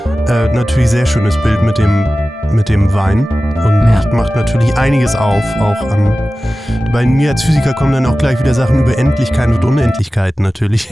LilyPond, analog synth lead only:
\new Staff \with { instrumentName = "Analog synth lead" } { \time 4/4 \key a \phrygian \tempo 4 = 120 d''4 c''4 d''8 d''4 e''8~ | e''8 r2 r8 e''4 | d''4 c''4 e''8 e''4 c''8~ | c''8 r2 r8 e''4 |
d''4 c''4 d''8 d''4 e''8 | }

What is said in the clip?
äh, natürlich sehr schönes Bild mit dem, mit dem Wein. Und Ja. macht, macht natürlich einiges auf, auch an. Bei mir als Physiker kommen dann auch gleich wieder Sachen über Endlichkeit und Unendlichkeit natürlich